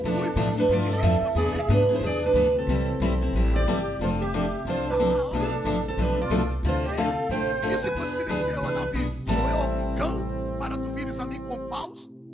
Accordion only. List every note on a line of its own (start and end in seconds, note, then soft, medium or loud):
0.04 0.53 D4 medium
0.57 0.69 D4 medium
0.70 0.89 F4 medium
0.88 1.32 A4 medium
1.35 1.54 G#4 medium
1.55 1.69 G#4 medium
1.68 1.89 D4 medium
1.92 2.02 E4 medium
2.02 2.20 G#4 medium
2.22 2.53 D4 medium
2.55 3.63 C4 medium
3.54 3.97 G4 medium
4.01 4.09 F4 medium
4.20 4.63 G4 medium
4.66 4.85 F4 medium
4.86 5.17 D4 medium
5.34 5.82 D4 medium
5.88 5.98 C4 medium
6.00 6.18 D4 medium
6.21 6.50 F4 medium
6.65 6.83 F4 medium
6.85 6.97 G4 medium
6.99 7.28 A4 medium
7.31 7.79 C5 medium
7.82 8.90 B4 medium
9.26 11.83 C4 medium